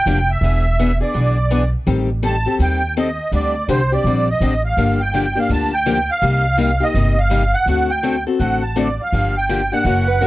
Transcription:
Already playing: accordion G5
0.06 upright bass F1, steel-string acoustic guitar D3 F3 A#3 D4 G4
0.31 accordion E5
0.41 upright bass E1, steel-string acoustic guitar E3 B3 D4 G#4
0.79 steel-string acoustic guitar E3 B3 D4 G#4
1.00 steel-string acoustic guitar B3 D4 G#4, accordion D5
1.14 upright bass B1, steel-string acoustic guitar E3 B3 D4 G#4
1.50 steel-string acoustic guitar E3 B3 D4 G#4
1.87 upright bass A1, steel-string acoustic guitar D#3 G3 C4 G4 A4
2.23 steel-string acoustic guitar D#3 G3 C4 G4 A4, accordion A5
2.46 steel-string acoustic guitar C4 G4 A4
2.59 upright bass D#2, steel-string acoustic guitar D#3 G3 C4 G4 A4, accordion G5
2.97 steel-string acoustic guitar D#3 G3 C4 G4 A4, accordion D#5
3.32 upright bass D2, steel-string acoustic guitar D3 G3 C4 D4 G4, accordion D5
3.68 upright bass C2, steel-string acoustic guitar D3 G3 C4 D4 G4, accordion C5
3.92 steel-string acoustic guitar C4 D4 G4, accordion D5
4.04 upright bass A#1, steel-string acoustic guitar D3 G3 C4 D4 G4
4.30 accordion D#5
4.41 upright bass A1, steel-string acoustic guitar D3 G3 C4 D4 G4
4.65 accordion F5
4.77 upright bass G1, steel-string acoustic guitar D3 F3 A#3 D4 G4
5.01 accordion G5
5.14 steel-string acoustic guitar D3 F3 A#3 D4 G4
5.35 steel-string acoustic guitar A#3 D4 G4
5.39 accordion F5
5.50 upright bass D2, steel-string acoustic guitar D3 F3 A#3 D4 G4, accordion A5
5.74 accordion G5
5.86 steel-string acoustic guitar D3 F3 A#3 D4 G4
6.11 accordion F5
6.22 upright bass C2, steel-string acoustic guitar C3 G3 A#3 D#4 G4
6.57 steel-string acoustic guitar C3 G3 A#3 D#4 G4
6.80 steel-string acoustic guitar A#3 D#4 G4, accordion D#5
6.94 upright bass G1, steel-string acoustic guitar C3 G3 A#3 D#4 G4
7.18 accordion F5
7.30 steel-string acoustic guitar C3 G3 A#3 D#4 G4
7.54 accordion F#5
7.66 upright bass D2, steel-string acoustic guitar D3 A3 C4 F#4 A4
7.90 accordion G5
8.03 steel-string acoustic guitar D3 A3 C4 F#4 A4
8.27 steel-string acoustic guitar C4 F#4 A4
8.40 upright bass A1, steel-string acoustic guitar D3 A3 C4 F#4 A4, accordion F#5
8.63 accordion A5
8.76 steel-string acoustic guitar D3 A3 C4 F#4 A4, accordion D5
9.02 accordion F5
9.12 upright bass G1, steel-string acoustic guitar D3 F3 A#3 D4 G4
9.37 accordion G5
9.49 steel-string acoustic guitar D3 F3 A#3 D4 G4
9.72 steel-string acoustic guitar A#3 D4 G4, accordion F#5
9.85 upright bass F#1, steel-string acoustic guitar C#3 E3 A#3 C#4 F#4
10.07 clarinet B4
10.21 steel-string acoustic guitar C#3 E3 A#3 C#4 F#4, clarinet A#4

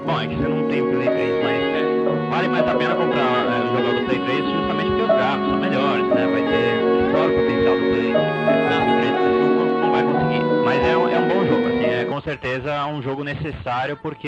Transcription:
0.04 double bass D#2, felt piano D#2, string section A#3 F#4 C#5, cello C#4
0.39 felt piano C#4 A#4
0.74 felt piano F#4 A#4
1.06 felt piano F#4 A#4 D#5, violin A#4
1.41 felt piano C#4 A#4, violin G#4
1.75 violin F#4, felt piano F#4 A#4
2.06 felt piano D#2 C#5, string section B3 B4, cello B3, violin F#4
2.43 felt piano B3 B4
2.58 felt piano D#5
2.74 felt piano F#4 B4
2.91 felt piano C#5
3.08 felt piano F#4 B4, violin G#4
3.43 felt piano B3 B4, violin F#4
3.77 felt piano F#4 B4, violin G#4
4.10 double bass F#1, felt piano F#2, string section G#3 C#5, cello G#3, violin F#4
4.45 felt piano C#4 G#4
4.79 felt piano F#4 G#4
5.09 felt piano F#4 G#4 E5
5.46 felt piano C#4 G#4
5.79 felt piano F#4 G#4
6.11 felt piano F#2 D#5, string section A#3 F#4, cello C#4, violin A#4
6.46 felt piano C#4 A#4, violin G#4
6.80 violin F#4, felt piano F#4 A#4
7.14 felt piano F#4 A#4 C#5, violin A#4
7.47 felt piano C#4 A#4
7.81 felt piano F#4 A#4
8.14 double bass D#2, felt piano D#2 D#5, cello C#4, violin G#4
8.47 felt piano C#4 A#4 E5
8.65 felt piano F#5
8.80 felt piano F#4 A#4 G#5
9.14 violin F#4, felt piano F#4 A#4 F#5
9.49 felt piano C#4 A#4
9.82 felt piano F#4 A#4 G#5
10.14 felt piano D#2 F#5, string section F#3 B3, cello B3, violin B4
10.50 felt piano D#4 B4
10.82 felt piano F#4 B4 G#5
11.14 felt piano B3 F#4 F#5, violin A#4
11.49 felt piano B3 D#4
11.82 felt piano B3 F#4 D#5

